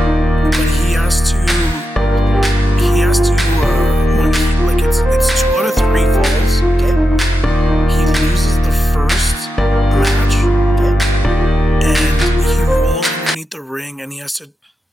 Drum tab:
CP |----x-------x---|----x-------x---|----x-------x---|----x-------x---|

CP |----x-------x---|----x-------x---|----x-x------x-x|